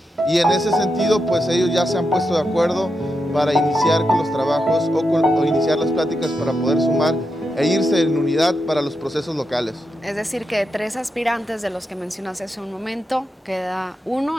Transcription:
0.18 0.48 E5 medium
0.44 2.15 E2 soft
0.44 0.75 G#5 medium
0.48 1.88 G#4 soft
0.73 1.00 F#5 medium
0.77 2.13 B3 soft
0.99 1.26 E5 medium
1.04 1.59 E4 soft
1.28 2.16 B2 soft
1.28 2.10 E5 medium
1.60 2.13 E4 soft
1.89 2.13 G#4 soft
2.12 3.81 F#2 medium
2.12 3.55 A4 soft
2.12 2.73 F#5 medium
2.44 4.13 A3 soft
2.72 3.28 C#4 soft
3.00 3.81 C#3 medium
3.29 4.12 C#4 soft
3.55 3.81 A4 soft
3.55 3.75 F#5 medium
3.75 3.83 A5 medium
3.81 5.50 A2 medium
3.81 4.12 B5 medium
3.86 5.24 A4 medium
4.09 4.69 A5 medium
4.13 5.50 C#4 soft
4.41 4.97 E4 soft
4.67 6.37 E3 soft
4.67 5.25 E5 medium
4.98 6.08 E4 soft
5.24 5.50 A4 medium
5.24 5.53 F#5 medium
5.51 7.20 E2 medium
5.51 6.93 G#4 medium
5.51 6.60 E5 medium
5.82 7.18 B3 medium
6.09 6.23 C#4 soft
6.23 6.65 E4 soft
6.37 7.21 B2 soft
6.67 7.18 E4 soft
6.94 7.18 G#4 soft
7.21 10.71 E2 soft
7.32 10.82 E3 soft
7.42 10.92 B3 soft
7.51 11.01 E4 soft
7.61 11.11 G#4 soft

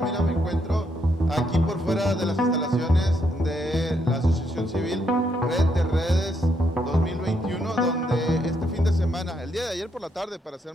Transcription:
0.02 0.07 B2 medium
0.19 0.27 E2 medium
0.36 0.44 E2 medium
0.53 0.58 E2 medium
0.70 0.78 E2 medium
1.03 1.11 E2 medium
1.20 1.28 E2 medium
1.37 1.42 B2 medium
1.54 1.62 E2 medium
1.88 1.96 A2 medium
2.05 2.13 G2 medium
2.22 2.33 G2 medium
2.39 2.50 B3 medium
2.73 2.77 B2 loud
2.89 2.97 E2 medium
3.06 3.14 E2 medium
3.23 3.28 E2 medium
3.40 3.48 E2 medium
3.74 3.81 E2 medium
3.90 3.98 E2 medium
4.07 4.12 B2 medium
4.24 4.32 E2 medium
4.58 4.65 A2 medium
4.74 4.82 G2 medium
4.91 5.03 G2 medium
5.08 5.20 B3 medium
5.42 5.47 B2 medium
5.59 5.66 E2 medium
5.75 5.83 E2 medium
5.92 5.97 E2 medium
6.09 6.17 E2 medium
6.43 6.51 E2 medium
6.60 6.68 E2 medium
6.77 6.81 B2 medium
6.93 7.01 E2 medium
7.27 7.35 A2 medium
7.44 7.52 G2 medium
7.61 7.72 G2 medium
7.77 7.89 B3 medium
8.11 8.16 B2 medium
8.28 8.36 E2 medium
8.45 8.53 E2 medium
8.62 8.67 E2 medium
8.79 9.10 E2 medium

